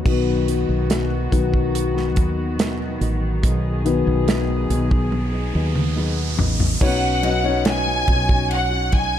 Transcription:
0.04 B1 B2 D#3 F#3 B3 D#4 F#4 B4, kick, crash
0.47 F#3 B3 D#4 B4, closed hi-hat
0.69 B1
0.89 B2 F#3 B3 D#4 B4, snare, closed hi-hat
1.31 B1 D#3 F#3 B3 D#4 B4, kick, closed hi-hat
1.52 B3 D#4 B4, kick
1.75 closed hi-hat
1.94 B3 D#4 B4, snare
2.15 D#2 F#3 B3 D#4 B4, kick, closed hi-hat
2.58 B2 F#3 B3 D#4 B4, snare, closed hi-hat
3.00 A1 F#3 B3 D#4 B4, closed hi-hat
3.42 B1 B2 F#3 B3 D#4 G#4 B4, kick, closed hi-hat, riser
3.84 D#3 F#3 B3 D#4 B4, closed hi-hat
4.07 B1
4.27 B2 F#3 B3 D#4 B4, snare, closed hi-hat
4.69 B1 F#3 B3 D#4 B4, closed hi-hat
4.90 B3 D#4 B4, kick
5.12 high tom
5.32 B3 D#4 B4
5.53 D#2 F#3 B3 D#4 B4
5.75 mid tom
5.96 B2 F#3 B3 D#4 B4
6.38 A1 F#3 B3 D#4 B4, floor tom
6.60 floor tom
6.80 B1 B2 F#3 C#4 D#4 F#4 B4 C#5 F#5, kick, crash
7.22 F#3 C#4 D#4 F#4 B4 D#5, ride
7.44 C#4 D#4 F#4 B4 C#5
7.64 B2 F#3 C#4 D#4 F#4 G#5, snare, ride
8.07 B1 F#3 C#4 D#4 F#4, kick, ride
8.29 C#4 D#4 F#4, kick
8.51 F#5, ride
8.71 C#4 D#4 F#4
8.92 F#3 C#4 D#4 F#4 G#5, kick, ride

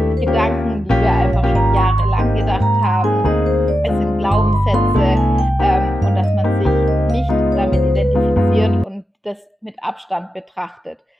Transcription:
Already playing: D#2 A3 D4 E4 G4 A4
0.17 C5
0.27 A#3 C#4 F4 G4 C#5
0.89 A#1 A#3 C#4 F4 G4
1.13 C#5
1.32 A#1 F5
1.43 A#3 C#4 F4 G4
1.53 G#1 A#5
1.76 C#6
1.98 C6
2.18 A#3 C4 D#4 G4 D#5
2.41 G5
2.60 G#2 A#5
2.83 C6
3.03 A#3 C4 D#4 G#4 G#5
3.24 D2 A#3 C4 D#4 G#4 D#5
3.46 C5
3.68 D5
3.88 G#3 C4 D4 F4
4.31 G1 C6
4.53 B5
4.73 A3 B3 D4 F4 C6
4.94 C2 A3 B3 D4 E4 A5
5.17 G#5
5.38 G5
5.59 A#3 C4 D#4 G4
6.01 G2 F5
6.24 D#5
6.44 A#3 C4 D#4 G4
6.65 C#2 A#3 C4 D#4 G4 A#4
6.88 D#5
7.10 F5
7.29 G#3 B3 D#4 F4 D#5
7.52 C#5
7.72 C#2 C5
7.95 B4
8.15 G#3 B3 D#4 F4
8.36 F#2 G#3 B3 D#4 F4

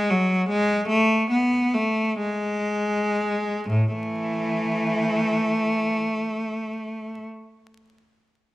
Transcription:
Already playing: G#3
0.10 F#3
0.50 G#3
0.88 A3
1.31 B3
1.74 A3
2.19 G#3
3.69 A2
3.92 E3 A3

